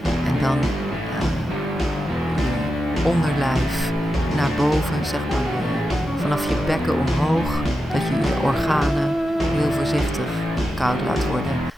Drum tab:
CC |x---x---x---x---|x---x---x-------|x---x---x---x---|x---x---x---x---|
SD |o---o---o---o---|o---o---o---oooo|o---o---o---o---|o---o---o---o---|
BD |o---o---o---o---|o---o---o---o---|o---o---o---o---|o---o---o---o---|

CC |x---x---x---x---|
SD |o---o---o---o---|
BD |o---o---o---o---|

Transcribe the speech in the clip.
en dan uh, je onderlijf naar boven, zeg maar je, vanaf je bekken omhoog, dat je je organen heel voorzichtig koud laat worden